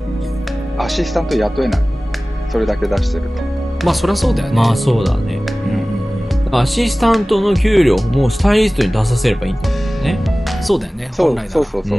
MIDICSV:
0, 0, Header, 1, 7, 480
1, 0, Start_track
1, 0, Tempo, 833333
1, 1715, Time_signature, 4, 2, 24, 8
1, 6152, End_track
2, 0, Start_track
2, 0, Title_t, "Synth pluck"
2, 0, Program_c, 0, 84
2, 5792, Note_on_c, 0, 78, 74
2, 6152, Note_off_c, 0, 78, 0
2, 6152, End_track
3, 0, Start_track
3, 0, Title_t, "Grand piano"
3, 0, Program_c, 1, 0
3, 5553, Note_on_c, 1, 73, 100
3, 5891, Note_off_c, 1, 73, 0
3, 5916, Note_on_c, 1, 76, 90
3, 6036, Note_on_c, 1, 78, 97
3, 6039, Note_off_c, 1, 76, 0
3, 6152, Note_off_c, 1, 78, 0
3, 6152, End_track
4, 0, Start_track
4, 0, Title_t, "Ambient pad"
4, 0, Program_c, 2, 92
4, 0, Note_on_c, 2, 68, 78
4, 0, Note_on_c, 2, 75, 74
4, 0, Note_on_c, 2, 78, 74
4, 0, Note_on_c, 2, 85, 91
4, 1695, Note_off_c, 2, 68, 0
4, 1695, Note_off_c, 2, 78, 0
4, 1712, Note_on_c, 2, 71, 77
4, 1713, Note_on_c, 2, 73, 72
4, 3615, Note_off_c, 2, 71, 0
4, 3615, Note_off_c, 2, 73, 0
4, 3635, Note_on_c, 2, 78, 73
4, 3636, Note_on_c, 2, 68, 78
4, 5531, Note_off_c, 2, 85, 0
4, 5533, Note_off_c, 2, 75, 0
4, 5536, Note_off_c, 2, 68, 0
4, 5536, Note_off_c, 2, 78, 0
4, 5550, Note_on_c, 2, 68, 70
4, 5551, Note_on_c, 2, 54, 77
4, 5551, Note_on_c, 2, 57, 70
4, 5551, Note_on_c, 2, 66, 74
4, 5551, Note_on_c, 2, 71, 72
4, 5552, Note_on_c, 2, 76, 83
4, 6152, Note_off_c, 2, 54, 0
4, 6152, Note_off_c, 2, 57, 0
4, 6152, Note_off_c, 2, 66, 0
4, 6152, Note_off_c, 2, 68, 0
4, 6152, Note_off_c, 2, 71, 0
4, 6152, Note_off_c, 2, 76, 0
4, 6152, End_track
5, 0, Start_track
5, 0, Title_t, "Tine electric piano"
5, 0, Program_c, 3, 4
5, 0, Control_c, 3, 64, 127
5, 0, Note_on_c, 3, 59, 75
5, 0, Note_on_c, 3, 71, 95
5, 35, Note_on_c, 3, 54, 58
5, 39, Note_on_c, 3, 61, 53
5, 43, Note_on_c, 3, 63, 65
5, 256, Note_off_c, 3, 59, 0
5, 271, Note_on_c, 3, 73, 97
5, 276, Note_off_c, 3, 61, 0
5, 283, Note_on_c, 3, 61, 79
5, 287, Note_off_c, 3, 71, 0
5, 496, Note_off_c, 3, 73, 0
5, 503, Note_off_c, 3, 61, 0
5, 510, Note_on_c, 3, 75, 91
5, 515, Note_off_c, 3, 63, 0
5, 522, Note_on_c, 3, 63, 76
5, 1449, Note_off_c, 3, 75, 0
5, 1455, Note_off_c, 3, 63, 0
5, 1692, Note_off_c, 3, 54, 0
5, 1710, Note_on_c, 3, 71, 102
5, 1723, Control_c, 3, 64, 0
5, 1724, Note_on_c, 3, 59, 80
5, 1826, Control_c, 3, 64, 127
5, 1943, Note_off_c, 3, 59, 0
5, 1951, Note_on_c, 3, 73, 107
5, 1960, Note_off_c, 3, 71, 0
5, 1966, Note_on_c, 3, 61, 82
5, 2418, Note_off_c, 3, 61, 0
5, 2424, Note_off_c, 3, 73, 0
5, 2431, Note_on_c, 3, 73, 94
5, 2435, Note_on_c, 3, 52, 55
5, 2438, Note_on_c, 3, 59, 51
5, 2443, Note_on_c, 3, 61, 80
5, 2443, Note_on_c, 3, 63, 64
5, 2662, Note_off_c, 3, 61, 0
5, 2672, Note_on_c, 3, 68, 90
5, 2680, Note_off_c, 3, 73, 0
5, 2685, Note_on_c, 3, 56, 70
5, 2866, Note_off_c, 3, 56, 0
5, 2870, Note_on_c, 3, 70, 66
5, 2879, Note_off_c, 3, 68, 0
5, 2910, Note_on_c, 3, 71, 92
5, 2913, Note_off_c, 3, 70, 0
5, 2915, Note_off_c, 3, 59, 0
5, 2922, Note_on_c, 3, 59, 72
5, 3132, Note_off_c, 3, 52, 0
5, 3136, Note_off_c, 3, 63, 0
5, 3136, Note_off_c, 3, 71, 0
5, 3142, Note_off_c, 3, 59, 0
5, 3148, Note_on_c, 3, 73, 99
5, 3161, Note_on_c, 3, 61, 78
5, 3615, Note_off_c, 3, 61, 0
5, 3623, Note_off_c, 3, 73, 0
5, 3630, Note_on_c, 3, 73, 83
5, 3635, Note_on_c, 3, 54, 51
5, 3639, Note_on_c, 3, 61, 72
5, 3641, Note_on_c, 3, 63, 59
5, 3642, Control_c, 3, 64, 0
5, 3727, Control_c, 3, 64, 127
5, 4332, Note_off_c, 3, 54, 0
5, 4335, Note_off_c, 3, 63, 0
5, 5050, Note_off_c, 3, 73, 0
5, 5056, Note_off_c, 3, 61, 0
5, 5542, Note_on_c, 3, 52, 70
5, 5552, Note_on_c, 3, 57, 62
5, 5562, Note_on_c, 3, 59, 62
5, 5563, Control_c, 3, 64, 0
5, 5572, Note_on_c, 3, 68, 78
5, 5676, Control_c, 3, 64, 127
5, 5755, Note_off_c, 3, 52, 0
5, 5761, Note_off_c, 3, 57, 0
5, 5765, Note_off_c, 3, 59, 0
5, 5770, Note_off_c, 3, 68, 0
5, 5787, Note_on_c, 3, 52, 75
5, 5797, Note_on_c, 3, 57, 72
5, 5806, Note_on_c, 3, 59, 70
5, 5814, Note_on_c, 3, 71, 84
5, 6152, Note_off_c, 3, 52, 0
5, 6152, Note_off_c, 3, 57, 0
5, 6152, Note_off_c, 3, 59, 0
5, 6152, Note_off_c, 3, 71, 0
5, 6152, End_track
6, 0, Start_track
6, 0, Title_t, "808-style bass"
6, 0, Program_c, 4, 38
6, 0, Note_on_c, 4, 32, 113
6, 971, Note_off_c, 4, 32, 0
6, 998, Note_on_c, 4, 32, 108
6, 1694, Note_off_c, 4, 32, 0
6, 1713, Note_on_c, 4, 37, 108
6, 2411, Note_off_c, 4, 37, 0
6, 2432, Note_on_c, 4, 49, 101
6, 2894, Note_off_c, 4, 49, 0
6, 2918, Note_on_c, 4, 44, 101
6, 3614, Note_off_c, 4, 44, 0
6, 3634, Note_on_c, 4, 32, 111
6, 4096, Note_off_c, 4, 32, 0
6, 4352, Note_on_c, 4, 32, 95
6, 4815, Note_off_c, 4, 32, 0
6, 4838, Note_on_c, 4, 30, 97
6, 5534, Note_off_c, 4, 30, 0
6, 5554, Note_on_c, 4, 30, 105
6, 5797, Note_on_c, 4, 42, 103
6, 5805, Note_off_c, 4, 30, 0
6, 5907, Note_off_c, 4, 42, 0
6, 5911, Note_on_c, 4, 37, 101
6, 6152, Note_off_c, 4, 37, 0
6, 6152, End_track
7, 0, Start_track
7, 0, Title_t, "Drums"
7, 274, Note_on_c, 9, 26, 111
7, 274, Note_on_c, 9, 42, 59
7, 331, Note_off_c, 9, 26, 0
7, 331, Note_off_c, 9, 42, 0
7, 516, Note_on_c, 9, 42, 63
7, 573, Note_off_c, 9, 42, 0
7, 755, Note_on_c, 9, 42, 66
7, 813, Note_off_c, 9, 42, 0
7, 994, Note_on_c, 9, 42, 66
7, 997, Note_on_c, 9, 36, 86
7, 1051, Note_off_c, 9, 42, 0
7, 1055, Note_off_c, 9, 36, 0
7, 1234, Note_on_c, 9, 26, 106
7, 1234, Note_on_c, 9, 42, 70
7, 1292, Note_off_c, 9, 26, 0
7, 1292, Note_off_c, 9, 42, 0
7, 1713, Note_on_c, 9, 36, 109
7, 1714, Note_on_c, 9, 42, 64
7, 1771, Note_off_c, 9, 36, 0
7, 1772, Note_off_c, 9, 42, 0
7, 2194, Note_on_c, 9, 26, 113
7, 2194, Note_on_c, 9, 42, 58
7, 2251, Note_off_c, 9, 26, 0
7, 2251, Note_off_c, 9, 42, 0
7, 2432, Note_on_c, 9, 36, 98
7, 2435, Note_on_c, 9, 42, 65
7, 2490, Note_off_c, 9, 36, 0
7, 2493, Note_off_c, 9, 42, 0
7, 2674, Note_on_c, 9, 42, 68
7, 2732, Note_off_c, 9, 42, 0
7, 2914, Note_on_c, 9, 42, 70
7, 2918, Note_on_c, 9, 36, 89
7, 2972, Note_off_c, 9, 42, 0
7, 2975, Note_off_c, 9, 36, 0
7, 3155, Note_on_c, 9, 42, 74
7, 3156, Note_on_c, 9, 26, 101
7, 3213, Note_off_c, 9, 26, 0
7, 3213, Note_off_c, 9, 42, 0
7, 3634, Note_on_c, 9, 36, 112
7, 3635, Note_on_c, 9, 42, 63
7, 3692, Note_off_c, 9, 36, 0
7, 3692, Note_off_c, 9, 42, 0
7, 4114, Note_on_c, 9, 26, 112
7, 4114, Note_on_c, 9, 42, 60
7, 4171, Note_off_c, 9, 26, 0
7, 4171, Note_off_c, 9, 42, 0
7, 4352, Note_on_c, 9, 36, 97
7, 4355, Note_on_c, 9, 42, 62
7, 4410, Note_off_c, 9, 36, 0
7, 4412, Note_off_c, 9, 42, 0
7, 4594, Note_on_c, 9, 42, 70
7, 4652, Note_off_c, 9, 42, 0
7, 4834, Note_on_c, 9, 42, 71
7, 4838, Note_on_c, 9, 36, 84
7, 4891, Note_off_c, 9, 42, 0
7, 4895, Note_off_c, 9, 36, 0
7, 5075, Note_on_c, 9, 26, 102
7, 5075, Note_on_c, 9, 42, 73
7, 5132, Note_off_c, 9, 42, 0
7, 5133, Note_off_c, 9, 26, 0
7, 5554, Note_on_c, 9, 36, 107
7, 5554, Note_on_c, 9, 42, 62
7, 5555, Note_on_c, 9, 49, 92
7, 5612, Note_off_c, 9, 36, 0
7, 5612, Note_off_c, 9, 42, 0
7, 5612, Note_off_c, 9, 49, 0
7, 5911, Note_on_c, 9, 36, 88
7, 5968, Note_off_c, 9, 36, 0
7, 6035, Note_on_c, 9, 39, 106
7, 6035, Note_on_c, 9, 42, 61
7, 6092, Note_off_c, 9, 39, 0
7, 6093, Note_off_c, 9, 42, 0
7, 6152, End_track
0, 0, End_of_file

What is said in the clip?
アシスタント雇えない。それだけ出してると。まあそりゃそうだよねまあそうだね。うんうんうんアシスタントの給料もスタイリストに出させればいいんだけどね。そうだよねそう本来ならそうそうそう。